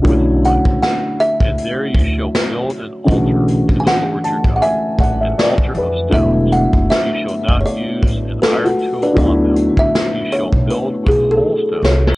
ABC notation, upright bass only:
X:1
M:4/4
L:1/16
Q:"Swing 16ths" 1/4=79
K:Bm
V:1 name="Upright bass" clef=bass
B,,,3 C,, z3 C,, z2 D,,2 z4 | B,,,3 B,,, z3 A,,, z2 A,,,2 z2 ^E,,2 | E,,,3 F,,, z3 F,,, z2 A,,,2 z4 | D,,3 D,, z3 B,,, z2 B,,,2 z2 =C,,2 |]